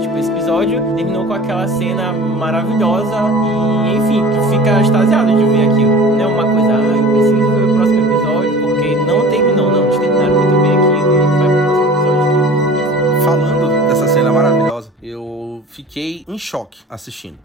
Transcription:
0.00 0.67 D3 medium
0.00 0.67 A3 medium
0.00 7.84 A3 medium
0.00 1.96 E4 medium
0.00 14.70 B4 medium
0.00 0.67 A5 medium
0.67 7.83 C#3 medium
0.67 14.70 B4 medium
0.67 14.70 B5 medium
2.19 7.83 G#4 medium
7.82 14.70 D3 medium
8.67 11.41 G3 medium
9.24 12.84 F#4 medium
11.91 14.70 A3 medium
12.93 14.70 E4 medium

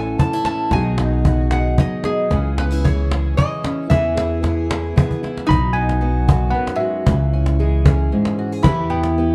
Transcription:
0.00 0.15 A1 medium
0.00 0.69 A2 medium
0.00 0.18 E3 medium
0.00 0.71 E3 medium
0.00 0.18 C#4 medium
0.00 0.44 C#4 medium
0.00 0.19 E4 medium
0.00 0.69 A4 medium
0.00 0.72 A4 medium
0.00 0.19 G#5 medium
0.18 0.72 E3 medium
0.18 0.77 A3 medium
0.18 0.33 C#4 medium
0.18 0.45 A5 loud
0.18 cajon bass medium
0.33 0.73 E4 soft
0.45 0.77 C#4 medium
0.45 0.69 C#4 soft
0.45 0.72 A5 medium
0.45 cajon slap medium
0.71 1.74 B1 medium
0.71 2.31 B2 medium
0.71 2.30 D#3 medium
0.71 1.24 F#3 medium
0.71 2.04 B3 medium
0.71 0.98 D#4 medium
0.71 1.24 F#4 medium
0.71 1.51 G#5 loud
0.71 cajon bass medium
0.71 cajon slap soft
0.76 1.53 G#4 medium
0.98 1.50 D#4 medium
0.98 1.78 D#4 medium
0.98 cajon slap medium
1.25 1.77 F#3 medium
1.25 2.31 F#4 medium
1.25 cajon bass medium
1.51 2.03 D#4 medium
1.51 3.11 G#4 medium
1.51 1.77 F#5 medium
1.51 cajon slap medium
1.78 2.28 F#3 medium
1.78 3.37 G#3 medium
1.78 2.29 D#4 medium
1.78 2.06 D#5 medium
1.78 cajon bass medium
2.04 2.28 B3 medium
2.04 2.36 D#4 medium
2.04 2.59 G#4 medium
2.04 cajon slap medium
2.30 3.33 C#2 loud
2.30 2.84 C#3 medium
2.30 3.89 E3 medium
2.30 2.58 C#4 medium
2.30 2.84 G#4 medium
2.30 cajon bass medium
2.30 cajon slap soft
2.58 2.71 B3 medium
2.58 2.72 C#4 medium
2.58 2.85 B4 medium
2.58 cajon slap medium
2.71 3.10 C#4 soft
2.71 3.37 E4 soft
2.84 3.36 E3 medium
2.84 3.90 G#4 medium
2.84 3.39 C#5 medium
2.84 cajon bass medium
3.11 3.62 C#4 medium
3.11 3.87 G#4 medium
3.11 cajon slap medium
3.37 3.89 E3 medium
3.37 3.95 G#3 medium
3.37 3.87 E4 medium
3.37 3.87 D#5 medium
3.37 cajon bass medium
3.63 3.95 C#4 medium
3.63 3.88 C#4 medium
3.63 cajon slap medium
3.90 4.92 E2 loud
3.90 5.49 E3 medium
3.90 5.48 E3 medium
3.90 4.42 B3 medium
3.90 5.22 E4 medium
3.90 4.42 G#4 medium
3.90 4.16 G#4 medium
3.90 5.18 E5 medium
3.90 cajon bass medium
4.17 4.69 E4 medium
4.17 4.69 G#4 medium
4.17 cajon slap medium
4.43 4.95 B3 medium
4.43 5.54 G#4 medium
4.43 cajon bass medium
4.43 cajon slap soft
4.57 cajon slap soft
4.70 5.22 E4 medium
4.70 4.96 G#4 medium
4.70 cajon slap medium
4.96 5.46 B3 medium
4.96 5.54 B3 medium
4.96 5.46 G#4 medium
4.96 cajon bass loud
5.11 cajon bass medium
5.23 5.46 E4 medium
5.23 5.55 E4 medium
5.23 cajon slap medium
5.37 cajon slap medium
5.46 6.51 B1 loud
5.46 6.54 B2 medium
5.46 7.06 F#3 medium
5.46 5.72 D#4 loud
5.46 5.76 B5 loud
5.51 cajon bass medium
5.64 cajon slap soft
5.73 6.49 B3 medium
5.73 7.13 D#4 medium
5.73 6.56 G#5 loud
5.89 cajon slap medium
6.01 7.04 F#3 medium
6.01 6.53 B3 medium
6.01 7.07 F#4 medium
6.28 7.04 B3 medium
6.28 6.79 F#4 medium
6.28 cajon bass loud
6.50 7.07 F#2 medium
6.50 6.75 B3 medium
6.50 6.80 F#5 loud
6.55 7.13 B3 medium
6.67 cajon slap medium
6.75 8.33 G#3 medium
6.75 8.33 E5 medium
6.80 7.12 F#4 medium
7.06 8.09 C#2 loud
7.06 7.59 C#3 medium
7.06 8.65 E3 medium
7.06 cajon bass loud
7.19 cajon slap soft
7.33 8.71 C#4 medium
7.46 cajon slap medium
7.59 8.65 E3 medium
7.59 8.11 G#3 medium
7.59 8.62 G#4 medium
7.86 8.63 C#4 medium
7.86 8.38 G#4 medium
7.86 cajon bass loud
8.12 8.62 G#2 medium
8.12 8.71 G#3 medium
8.25 cajon slap medium
8.39 8.52 F#4 medium
8.52 8.71 G#4 medium
8.63 9.35 E2 loud
8.63 9.35 E3 medium
8.63 9.18 B3 medium
8.63 8.89 E4 medium
8.63 9.35 E4 medium
8.63 8.92 B5 medium
8.63 cajon bass loud
8.67 9.18 G4 medium
8.77 cajon slap soft
8.90 9.35 B3 medium
8.90 9.35 E4 medium
8.90 9.35 G5 medium
9.03 cajon slap medium
9.18 9.35 B3 medium
9.18 9.35 G4 medium

